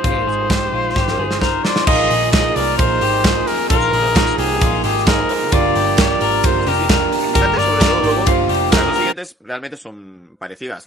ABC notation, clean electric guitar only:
X:1
M:4/4
L:1/8
Q:1/4=131
K:Bbmix
V:1 name="Clean electric guitar"
F A G F G A B c | F A A B2 G A2 | F A A G F G A B | F G G B2 G B2 |
G B B G F G A B |]